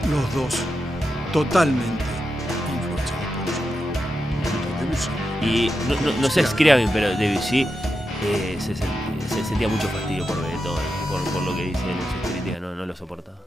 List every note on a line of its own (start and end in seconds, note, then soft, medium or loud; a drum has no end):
0.03 0.49 D1 medium
0.03 0.52 D2 loud
0.03 kick loud
0.03 closed hi-hat medium
0.03 cowbell loud
0.29 snare soft
0.52 0.98 F1 medium
0.52 1.01 F2 medium
0.52 snare loud
0.52 closed hi-hat medium
0.52 cowbell medium
1.01 1.25 D1 loud
1.01 1.25 D2 loud
1.01 kick loud
1.01 closed hi-hat medium
1.01 cowbell medium
1.26 1.72 G1 medium
1.26 1.74 G2 loud
1.51 snare loud
1.51 closed hi-hat medium
1.51 cowbell medium
1.75 1.98 A1 loud
1.75 1.99 A2 loud
2.00 2.45 D1 loud
2.00 2.47 D2 loud
2.00 kick loud
2.00 closed hi-hat medium
2.00 cowbell medium
2.38 snare soft
2.47 2.94 F1 medium
2.47 2.96 F2 loud
2.47 snare loud
2.47 closed hi-hat medium
2.47 cowbell medium
2.96 3.20 D1 medium
2.96 3.20 D2 loud
2.96 kick loud
2.96 closed hi-hat medium
2.96 cowbell medium
3.20 3.44 G1 medium
3.20 3.45 G2 loud
3.45 3.92 F1 medium
3.45 3.93 F2 loud
3.45 snare loud
3.45 closed hi-hat medium
3.45 cowbell medium
3.94 4.40 D1 medium
3.94 4.42 D2 loud
3.94 kick loud
3.94 closed hi-hat medium
3.94 cowbell loud
4.32 kick medium
4.43 4.89 F1 medium
4.43 4.91 F2 loud
4.43 kick medium
4.43 snare loud
4.43 closed hi-hat medium
4.43 cowbell medium
4.92 5.16 D1 medium
4.92 5.16 D2 loud
4.92 kick loud
4.92 closed hi-hat medium
4.92 cowbell medium
5.16 5.40 G1 medium
5.16 5.40 G2 loud
5.41 5.87 F1 medium
5.41 5.89 F2 loud
5.41 high tom medium
5.41 cowbell medium
5.55 snare medium
5.67 snare medium
5.79 snare medium
5.89 6.11 D1 medium
5.89 6.12 D2 loud
5.89 6.13 A2 medium
5.89 6.13 D3 loud
5.89 kick loud
5.89 crash loud
5.89 cowbell loud
6.13 6.36 D1 medium
6.13 6.36 D2 medium
6.13 6.36 A2 medium
6.13 6.26 A4 medium
6.13 snare soft
6.29 6.43 C5 medium
6.38 6.59 D1 medium
6.38 6.60 D2 medium
6.38 6.60 A2 medium
6.38 snare loud
6.38 closed hi-hat medium
6.38 cowbell medium
6.42 6.55 D5 medium
6.53 6.68 F5 medium
6.62 6.85 D1 medium
6.62 6.85 D2 medium
6.62 6.85 A2 medium
6.66 6.90 A5 medium
6.86 7.08 D1 medium
6.86 7.09 D2 medium
6.86 7.10 A2 loud
6.86 7.11 D3 loud
6.86 8.30 F#5 loud
6.86 kick loud
6.86 closed hi-hat medium
6.86 cowbell medium
7.11 7.33 D1 medium
7.11 7.33 D2 medium
7.11 7.33 A2 medium
7.24 snare soft
7.35 7.57 D1 medium
7.35 7.57 D2 medium
7.35 7.58 A2 medium
7.35 snare loud
7.35 closed hi-hat medium
7.35 cowbell medium
7.59 7.81 D1 medium
7.59 7.82 D2 medium
7.59 7.82 A2 medium
7.83 8.06 D1 medium
7.83 8.06 D2 medium
7.83 8.06 A2 medium
7.83 kick loud
7.83 closed hi-hat medium
7.83 cowbell medium
8.07 8.30 D1 medium
8.07 8.31 D2 loud
8.07 8.31 A2 loud
8.07 8.32 D3 loud
8.21 snare soft
8.32 8.54 D1 medium
8.32 8.55 D2 medium
8.32 8.55 A2 medium
8.32 snare loud
8.32 closed hi-hat medium
8.32 cowbell medium
8.57 8.79 D1 medium
8.57 8.79 D2 medium
8.57 8.80 A2 medium
8.80 9.03 D1 medium
8.80 9.04 D2 medium
8.80 9.05 A2 medium
8.80 9.05 D3 loud
8.80 kick loud
8.80 closed hi-hat medium
8.80 cowbell medium
9.05 9.27 D1 medium
9.05 9.28 D2 medium
9.05 9.28 A2 medium
9.19 snare soft
9.30 9.52 F#1 medium
9.30 9.52 D2 medium
9.30 9.53 A2 medium
9.30 9.58 B5 medium
9.30 snare loud
9.30 closed hi-hat medium
9.30 cowbell medium
9.54 9.76 G1 medium
9.54 9.77 G2 medium
9.54 9.78 D3 loud
9.54 9.78 G3 loud
9.54 9.67 A5 medium
9.54 kick loud
9.68 9.83 G#5 medium
9.78 10.01 G1 medium
9.78 10.01 G2 medium
9.78 10.02 D3 loud
9.78 10.03 G3 loud
9.78 9.92 G5 medium
9.78 closed hi-hat medium
9.78 cowbell medium
9.93 10.08 E5 medium
10.02 10.25 G1 medium
10.02 10.25 G2 medium
10.02 10.26 D3 medium
10.02 10.17 F#5 medium
10.19 10.34 E5 medium
10.27 10.50 G1 medium
10.27 10.50 G2 medium
10.27 10.50 D3 medium
10.27 snare loud
10.27 closed hi-hat medium
10.27 cowbell medium
10.32 10.42 D5 medium
10.42 10.56 A4 medium
10.52 10.74 G1 medium
10.52 10.74 G2 medium
10.52 10.75 D3 medium
10.52 10.77 B4 medium
10.76 10.98 G1 medium
10.76 10.99 G2 medium
10.76 11.00 D3 loud
10.76 11.00 G3 loud
10.76 11.72 B4 loud
10.76 kick loud
10.76 closed hi-hat medium
10.76 cowbell medium
11.01 11.22 G1 medium
11.01 11.23 G2 medium
11.01 11.23 D3 medium
11.15 snare soft
11.25 11.48 G1 medium
11.25 11.47 G2 medium
11.25 11.48 D3 medium
11.25 snare loud
11.25 closed hi-hat medium
11.25 cowbell medium
11.49 11.72 C2 medium
11.49 11.72 G2 medium
11.49 11.72 D3 medium
11.74 11.95 B1 loud
11.74 11.97 B2 medium
11.74 11.97 F#3 medium
11.74 11.98 B3 loud
11.74 kick loud
11.74 closed hi-hat medium
11.74 cowbell loud
11.98 12.20 B1 medium
11.98 12.21 B2 loud
11.98 12.22 F#3 loud
11.98 12.22 B3 loud
11.98 snare soft
12.11 kick medium
12.23 12.44 B1 medium
12.23 12.45 B2 medium
12.23 12.45 F#3 medium
12.23 kick medium
12.23 snare loud
12.23 closed hi-hat medium
12.23 cowbell medium
12.47 12.54 B1 medium
12.47 12.54 B2 medium
12.47 12.54 F#3 medium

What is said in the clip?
Los dos totalmente influenciados por Chopin. Tanto Debussy. Y no, no sé Scriabin, pero Debussy eh, se, sentía mucho fastidio por Beethoven, por, por, lo que dice él en sus críticas, no, no lo soportaba.